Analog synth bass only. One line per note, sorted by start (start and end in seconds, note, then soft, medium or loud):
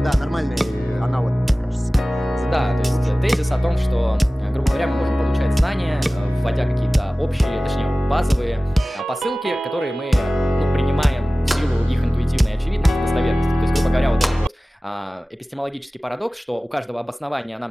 0.14 1.46 B1 medium
1.50 1.91 A#1 medium
1.95 4.18 B1 loud
4.22 4.64 C2 medium
4.68 5.61 C#2 loud
5.59 6.97 B1 medium
6.96 7.37 F1 medium
7.40 8.73 F#1 loud
10.14 11.00 F#1 loud
11.05 12.37 E1 loud
12.41 12.82 D#1 medium
12.86 14.47 E1 loud